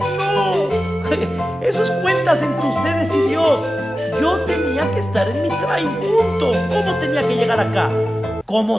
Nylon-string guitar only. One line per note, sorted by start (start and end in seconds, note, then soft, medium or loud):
0.00 0.68 D3 medium
0.00 0.22 G3 soft
0.00 0.22 B3 soft
0.00 0.23 D4 soft
0.35 0.63 G3 soft
0.35 0.63 B3 soft
0.35 0.63 D4 soft
0.71 1.37 F2 medium
1.04 1.59 F3 soft
1.04 1.59 A3 soft
1.04 1.60 C4 soft
1.39 2.05 C3 medium
1.73 2.01 F3 soft
1.73 2.01 A3 soft
1.73 2.01 C4 medium
2.07 2.73 C3 medium
2.41 2.96 G3 soft
2.41 2.96 C4 soft
2.41 2.96 E4 medium
2.75 3.42 G2 medium
3.09 3.36 G3 soft
3.09 3.37 C4 soft
3.09 3.37 E4 medium
3.43 4.10 A2 medium
3.78 4.32 A3 soft
3.78 4.33 C4 soft
3.78 4.33 E4 soft
4.13 4.79 E2 medium
4.46 4.73 A3 soft
4.46 4.74 C4 soft
4.46 4.74 E4 medium
4.81 5.47 G2 medium
5.13 5.69 G3 soft
5.13 5.69 B3 soft
5.13 5.69 D4 soft
5.49 6.16 D3 medium
5.83 6.11 G3 soft
5.83 6.11 B3 soft
5.83 6.11 D4 soft
6.19 6.85 F2 medium
6.53 7.07 F3 soft
6.53 7.07 A3 soft
6.53 7.07 C4 soft
6.87 7.53 C3 medium
7.20 7.47 F3 medium
7.20 7.48 A3 soft
7.20 7.48 C4 medium
7.56 8.21 A2 medium
7.89 8.41 E3 soft
7.89 8.41 A3 soft
7.89 8.41 C4 soft
8.24 8.41 E2 medium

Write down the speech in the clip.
No, eso es cuentas entre ustedes y Dios. Yo tenía que estar en Mitzrayim, punto. ¿Cómo tenía que llegar acá? Como